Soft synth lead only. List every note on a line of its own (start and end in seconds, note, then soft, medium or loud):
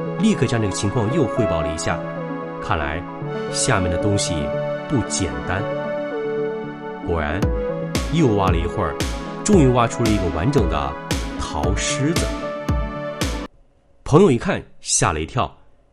0.06 0.85 G#4 medium
1.11 1.35 C#5 loud
1.37 1.91 E5 loud
1.90 2.18 D5 medium
2.16 2.95 B4 medium
3.22 3.49 A4 medium
3.48 4.02 C#5 loud
4.00 4.26 D5 loud
4.27 5.02 D5 loud
5.32 5.57 B4 loud
5.58 5.73 C#5 loud
5.71 6.13 D5 loud
6.11 7.16 A4 medium
7.42 7.70 B4 loud
7.69 8.23 C#5 loud
8.21 8.49 B4 medium
8.48 9.27 G#4 medium
9.53 9.81 C#5 loud
9.79 10.33 E5 loud
10.32 10.58 D5 medium
10.58 11.33 C#5 medium
11.64 12.18 D5 loud
12.16 12.42 E5 loud
12.43 12.67 D5 loud
12.69 13.23 D5 loud
13.22 13.46 B4 medium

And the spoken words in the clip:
立刻将这个情况又汇报了一下。看来下面的东西不简单。果然，又挖了一会儿，终于挖出了一个完整的陶狮子。朋友一看，吓了一跳，